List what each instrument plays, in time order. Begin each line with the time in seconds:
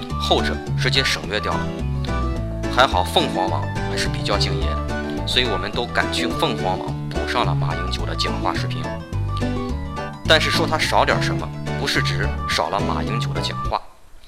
0.00 steel-string acoustic guitar B3
0.09 upright bass D2, steel-string acoustic guitar D3, mandolin D5
0.25 mandolin E5
0.38 steel-string acoustic guitar D3 A3 D4 F#4, mandolin A3 F#4 D5 F#5
0.53 steel-string acoustic guitar D4 F#4, mandolin G5
0.66 upright bass C#2, steel-string acoustic guitar G2, mandolin F#5
0.82 mandolin E5
0.94 upright bass D2, steel-string acoustic guitar F#2, mandolin A3 F#4 D5 F#5
1.10 mandolin C#5
1.23 steel-string acoustic guitar E2, upright bass E2, mandolin B4
1.38 mandolin D5
1.51 steel-string acoustic guitar E3 G3 B3 E4, mandolin B3 E4 B4 E5 G5
1.67 mandolin C#5
1.79 upright bass C#2, steel-string acoustic guitar B2, mandolin B4
1.95 mandolin C#5
2.07 upright bass B1, steel-string acoustic guitar E3 G3 B3 E4, mandolin B3 E4 B4 D5 G5
2.22 steel-string acoustic guitar B3 E4, mandolin E5
2.35 upright bass A1, steel-string acoustic guitar A2, five-string banjo A3
2.51 five-string banjo E4
2.63 steel-string acoustic guitar E3 A3 C#4 E4, mandolin A3 E4 C#5 A5, five-string banjo G4
2.79 five-string banjo E4
2.92 upright bass E2, steel-string acoustic guitar E2, five-string banjo G4, mandolin A5
3.07 five-string banjo A3, mandolin C#5
3.19 steel-string acoustic guitar E3 A3 C#4 E4, mandolin A3 E4 C#5 E5 A5, five-string banjo G4
3.34 five-string banjo C#4, steel-string acoustic guitar C#4 E4, mandolin A5
3.47 upright bass G1, steel-string acoustic guitar G2, five-string banjo G3, mandolin B5
3.62 five-string banjo D4, mandolin A5
3.75 upright bass A1, steel-string acoustic guitar D3 G3 B3 G4, mandolin B3 G4 D5 G5, five-string banjo G4
3.91 five-string banjo D4, mandolin F#5
4.04 upright bass B1, steel-string acoustic guitar D3, five-string banjo G4, mandolin G5
4.19 five-string banjo G3, mandolin F#5
4.31 upright bass C#2, steel-string acoustic guitar D3 G3 B3 G4, mandolin B3 G4 D5 E5 G5, five-string banjo G4
4.48 five-string banjo B3, mandolin D#5
4.61 upright bass D2, steel-string acoustic guitar D3, five-string banjo A3, mandolin D5
4.76 five-string banjo D4, mandolin E5
4.88 steel-string acoustic guitar D3 A3 D4 F#4, mandolin A3 F#4 D5 F#5, five-string banjo D4
5.04 five-string banjo A3, mandolin G5
5.17 upright bass A1, steel-string acoustic guitar G2, five-string banjo D4, mandolin F#5
5.33 five-string banjo A3, mandolin E5
5.44 steel-string acoustic guitar F#2, mandolin A3 F#4 D5 F#5, five-string banjo D4
5.60 five-string banjo A3, mandolin C#5
5.73 steel-string acoustic guitar E2, upright bass E2, five-string banjo G3, mandolin E5
5.88 five-string banjo B3, mandolin D5
6.01 steel-string acoustic guitar E3 G3 B3 E4, mandolin B3 E4 B4 E5 G5, five-string banjo E4
6.17 five-string banjo G3, steel-string acoustic guitar B3 E4, mandolin C#5
6.30 upright bass D2, steel-string acoustic guitar D3, five-string banjo G3, mandolin D5
6.36 five-string banjo A3
6.46 five-string banjo D4, mandolin F#5
6.57 steel-string acoustic guitar D3 A3 D4 F#4, mandolin A3 F#4 D5 F#5, five-string banjo D4
6.74 five-string banjo D4, steel-string acoustic guitar D4 F#4
6.87 upright bass D2, steel-string acoustic guitar D3
7.14 upright bass D2, steel-string acoustic guitar D3 A3 D4 F#4, mandolin A3 F#4 D5 F#5, five-string banjo A3 D4
7.30 mandolin G5
7.43 upright bass C#2, steel-string acoustic guitar C#3, mandolin F#5
7.60 mandolin A4
7.70 upright bass B1, steel-string acoustic guitar B2, mandolin A3 F#4 D5 F#5, five-string banjo A3 D4
7.88 mandolin F#5
7.99 upright bass A1, steel-string acoustic guitar A2, mandolin E5
8.14 mandolin D5
8.26 steel-string acoustic guitar E3 A3 C#4 E4, mandolin A3 E4 C#5 A5, five-string banjo A3 C#4 E4
8.42 steel-string acoustic guitar C#4 E4, mandolin B4
8.55 upright bass E2, steel-string acoustic guitar B2, mandolin C#5
8.71 mandolin D5
8.83 steel-string acoustic guitar A2, mandolin A3 E4 C#5 A5, five-string banjo A3 C#4 E4
9.00 mandolin C5
9.12 upright bass G1, steel-string acoustic guitar G2, mandolin B4
9.28 mandolin D5
9.40 steel-string acoustic guitar D3 G3 B3 G4, five-string banjo G3 B3 D4, mandolin B3 G4 D5 A5
9.56 steel-string acoustic guitar B3 G4, mandolin C#6
9.69 upright bass D2, steel-string acoustic guitar F#2, mandolin B5
9.85 mandolin D5
9.96 steel-string acoustic guitar G2, five-string banjo G3 B3 D4, mandolin B3 G4 D5 G5 A5
10.13 mandolin B5
10.25 upright bass A1, steel-string acoustic guitar A2, mandolin C#6
10.41 mandolin D6
10.53 upright bass A1, steel-string acoustic guitar E3 A3 C#4 E4, mandolin A3 E4 C#5 A5 B5, five-string banjo A3 C#4 E4
10.69 steel-string acoustic guitar C#4 E4, mandolin G#5
10.81 upright bass B1, steel-string acoustic guitar E2, mandolin A5
10.98 mandolin G5
11.09 upright bass C#2, steel-string acoustic guitar E3 A3 C#4 E4, mandolin A3 E4 C#5 F#5 A5, five-string banjo A3 C#4 E4
11.26 mandolin F5
11.38 upright bass D2, steel-string acoustic guitar D3, mandolin F#5
11.53 mandolin E5
11.66 steel-string acoustic guitar D3 A3 D4 F#4, mandolin A3 F#4 D5 F#5, five-string banjo A3 D4
11.81 steel-string acoustic guitar D4 F#4, mandolin C#5
11.94 upright bass C#2, steel-string acoustic guitar G2, mandolin D5
12.10 mandolin F#4
12.23 upright bass D2, steel-string acoustic guitar F#2, mandolin A3 F#4 A4 D5 F#5, five-string banjo A3 D4
12.38 mandolin D5
12.50 steel-string acoustic guitar E2, upright bass E2, mandolin E5
12.65 mandolin G#5
12.78 upright bass D2, steel-string acoustic guitar D3 G#3 B3 E4, five-string banjo G#3 B3 D4, mandolin D4 G#4 E5 F#5 B5
12.94 mandolin E5
13.07 upright bass C#2, steel-string acoustic guitar F#2, mandolin D5
13.23 mandolin F#4
13.35 upright bass B1, steel-string acoustic guitar G#2, five-string banjo G#3 B3 D4, mandolin D4 G#4 B4 E5 B5
13.51 mandolin D5
13.64 upright bass A1, steel-string acoustic guitar A2, mandolin C#5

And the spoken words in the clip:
后者直接省略掉了。还好凤凰网还是比较敬业的，所以我们都赶去凤凰网补上了马英九的讲话视频。但是说他少点什么，不是指少了马英九的讲话，